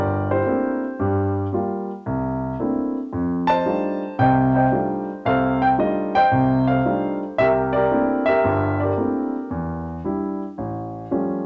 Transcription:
0.00 0.39 G1 medium
0.00 0.29 G4 medium
0.00 0.79 A#4 medium
0.00 0.31 D5 loud
0.31 0.46 E4 soft
0.31 1.32 G4 medium
0.31 1.32 C5 medium
0.46 0.83 A3 soft
0.46 0.84 A#3 soft
0.46 0.83 C4 soft
0.46 0.84 D4 soft
0.46 0.84 E4 medium
0.99 1.45 G2 medium
0.99 1.45 G3 medium
1.53 1.90 G3 medium
1.53 1.90 A#3 soft
1.53 1.90 F4 medium
2.06 2.52 C2 medium
2.59 2.96 A3 soft
2.59 2.96 A#3 soft
2.59 2.96 C4 soft
2.59 2.96 D4 soft
2.59 2.97 E4 medium
3.13 3.58 F2 medium
3.47 4.20 C5 medium
3.47 4.20 D#5 medium
3.47 4.14 A5 loud
3.65 4.02 G3 soft
3.65 4.02 A3 soft
3.65 4.03 D4 soft
3.65 4.03 D#4 soft
3.65 4.03 F4 medium
4.19 4.65 C2 medium
4.19 4.65 C3 medium
4.19 4.55 C5 medium
4.19 4.55 D#5 medium
4.19 4.52 G5 medium
4.55 5.26 C5 medium
4.55 5.58 D#5 medium
4.55 5.04 G5 medium
4.72 5.09 G3 soft
4.72 5.09 A3 soft
4.72 5.09 D4 soft
4.72 5.09 D#4 soft
4.72 5.09 F4 medium
5.25 5.71 C2 medium
5.25 5.71 C3 medium
5.25 6.28 A4 medium
5.25 6.15 C5 medium
5.25 5.62 F5 medium
5.62 5.67 G5 medium
5.78 6.15 G3 medium
5.78 6.15 A3 soft
5.78 6.16 D4 soft
5.78 6.16 D#4 soft
5.78 6.16 F4 medium
5.78 6.15 D#5 medium
6.15 6.68 C5 medium
6.15 7.18 D#5 medium
6.15 6.64 G5 loud
6.31 6.77 C2 medium
6.31 6.78 C3 medium
6.67 7.35 A4 medium
6.67 7.35 C5 medium
6.67 7.17 F5 medium
6.85 7.22 G3 soft
6.85 7.22 A3 soft
6.85 7.22 D4 soft
6.85 7.22 D#4 soft
6.85 7.23 F4 medium
7.38 7.84 C2 medium
7.38 7.74 G4 medium
7.38 7.74 A#4 medium
7.38 7.46 E5 loud
7.73 8.27 G4 medium
7.73 8.27 A#4 medium
7.73 8.23 D5 medium
7.91 8.28 A3 medium
7.91 8.28 A#3 soft
7.91 8.28 C4 soft
7.91 8.29 D4 medium
7.91 8.29 E4 medium
8.26 8.82 G4 medium
8.26 8.81 A#4 medium
8.26 8.81 E5 loud
8.44 8.90 G1 medium
8.44 8.90 G2 medium
8.80 9.84 G4 medium
8.80 9.84 A#4 medium
8.80 9.82 D5 medium
8.97 9.35 A3 soft
8.97 9.35 A#3 soft
8.97 9.35 C4 soft
8.97 9.35 D4 soft
8.97 9.35 E4 medium
9.51 9.97 E2 medium
10.04 10.42 G3 soft
10.04 10.42 D4 soft
10.04 10.42 E4 medium
10.58 11.04 A1 medium
11.11 11.45 F3 soft
11.11 11.45 G3 soft
11.11 11.45 A3 soft
11.11 11.45 C#4 medium

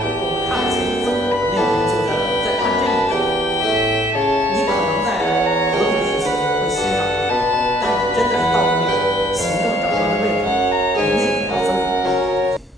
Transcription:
0.02 0.50 E2 soft
0.02 0.54 E2 medium
0.02 0.56 G4 medium
0.02 1.33 G5 medium
0.53 1.01 F#2 soft
0.53 1.06 F#2 medium
0.53 1.28 B3 soft
0.53 1.28 E4 soft
0.53 1.28 G4 soft
0.53 1.06 A4 medium
1.06 1.53 G2 medium
1.06 1.56 G2 medium
1.06 3.07 B4 medium
1.31 1.58 B5 medium
1.56 2.04 A2 soft
1.56 2.07 A2 medium
1.56 2.30 B3 soft
1.56 2.30 E4 soft
1.56 2.31 G4 soft
1.56 2.07 A5 medium
2.08 2.58 G2 medium
2.08 2.56 G2 soft
2.08 2.60 G5 medium
2.59 3.10 F#2 medium
2.59 3.07 F#2 soft
2.59 2.97 B3 soft
2.59 2.97 E4 soft
2.59 2.97 G4 soft
2.59 2.87 B5 medium
2.85 3.12 A5 medium
3.10 3.62 E2 medium
3.10 3.59 E2 soft
3.10 3.61 G4 medium
3.10 4.14 G5 medium
3.62 3.99 A2 medium
3.62 4.11 A2 soft
3.62 4.38 C#4 soft
3.62 4.38 E4 soft
3.62 4.39 G4 soft
3.62 4.17 E5 medium
4.14 4.66 C#3 medium
4.14 4.64 C#3 medium
4.14 5.19 C#5 medium
4.14 4.68 A5 medium
4.67 5.01 G2 medium
4.67 4.98 G2 soft
4.67 5.06 C#4 soft
4.67 5.06 E4 soft
4.67 5.06 G4 soft
4.67 5.21 B5 medium
5.20 5.69 E2 medium
5.20 5.69 E2 soft
5.20 6.26 C#5 medium
5.20 5.47 F#5 medium
5.45 5.74 A#5 medium
5.72 6.23 C#2 medium
5.72 6.22 C#2 soft
5.72 6.11 C#4 soft
5.72 6.11 F#4 soft
5.72 6.12 A#4 soft
5.72 6.23 G5 medium
6.24 6.76 D2 medium
6.24 6.74 D2 soft
6.24 6.76 B4 medium
6.24 7.31 F#5 medium
6.77 7.29 G2 medium
6.77 7.26 G2 soft
6.77 7.53 D4 soft
6.77 7.53 F#4 soft
6.77 7.32 A4 medium
6.77 7.54 B4 soft
7.29 7.81 B2 medium
7.29 7.79 B2 medium
7.29 9.40 B4 medium
7.29 7.83 A5 medium
7.82 8.31 G2 medium
7.82 8.35 G2 medium
7.82 8.20 D4 soft
7.82 8.20 F#4 soft
7.82 8.21 B4 soft
7.82 8.35 B5 medium
8.34 8.86 E2 medium
8.34 8.83 E2 soft
8.34 8.90 F#5 medium
8.86 9.35 G2 soft
8.86 9.38 G2 medium
8.86 9.24 C#4 soft
8.86 9.24 E4 soft
8.86 9.25 B4 soft
8.86 9.40 G5 medium
9.39 9.88 F2 soft
9.39 9.91 F2 medium
9.39 11.48 C#5 medium
9.39 10.43 F5 medium
9.90 10.40 G#2 soft
9.90 10.44 G#2 medium
9.90 10.67 C#4 soft
9.90 10.67 G#4 soft
9.90 10.68 B4 soft
10.43 10.93 F#2 soft
10.43 10.97 F#2 medium
10.43 10.73 F#5 medium
10.72 10.97 A#5 medium
10.95 11.46 G#2 soft
10.95 11.37 G#2 medium
10.95 11.34 C#4 soft
10.95 11.35 G#4 soft
10.95 11.35 B4 soft
10.95 11.50 G#5 medium
11.49 12.01 F#2 soft
11.49 12.08 F#2 medium
11.49 12.57 A#4 medium
11.49 12.07 F#5 medium
12.04 12.37 F#3 soft
12.04 12.42 F#3 medium
12.04 12.45 C#4 soft
12.04 12.45 F#4 soft
12.04 12.45 A#4 soft
12.04 12.57 C#5 medium

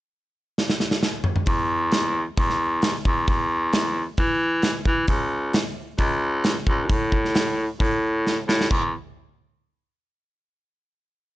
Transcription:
0.58 snare medium
0.70 snare medium
0.80 snare medium
0.91 snare medium
1.03 snare medium
1.24 mid tom medium
1.36 mid tom medium
1.46 2.24 E2 medium
1.46 kick medium
1.46 open hi-hat soft
1.92 snare medium
1.92 open hi-hat soft
2.37 2.95 E2 medium
2.37 kick medium
2.37 open hi-hat soft
2.50 snare soft
2.82 snare medium
2.82 open hi-hat soft
3.05 3.25 E2 medium
3.05 kick medium
3.27 4.05 E2 medium
3.27 kick medium
3.27 open hi-hat soft
3.73 snare loud
3.73 open hi-hat soft
4.17 4.76 E3 medium
4.17 kick medium
4.17 open hi-hat soft
4.62 snare medium
4.62 open hi-hat soft
4.85 5.06 E3 medium
4.85 kick medium
5.08 5.62 C#2 medium
5.08 kick medium
5.08 open hi-hat soft
5.53 snare loud
5.53 open hi-hat soft
5.98 6.57 C#2 medium
5.98 kick medium
5.98 open hi-hat soft
6.44 snare loud
6.44 open hi-hat soft
6.67 6.92 C#2 medium
6.67 kick medium
6.90 7.67 A2 medium
6.90 kick medium
6.90 open hi-hat soft
7.12 kick medium
7.25 snare soft
7.35 snare loud
7.35 open hi-hat soft
7.80 8.38 A2 medium
7.80 kick medium
7.80 open hi-hat soft
8.27 snare medium
8.48 8.67 A2 medium
8.48 snare medium
8.61 snare medium
8.70 8.92 E2 medium
8.70 kick medium
8.70 crash medium

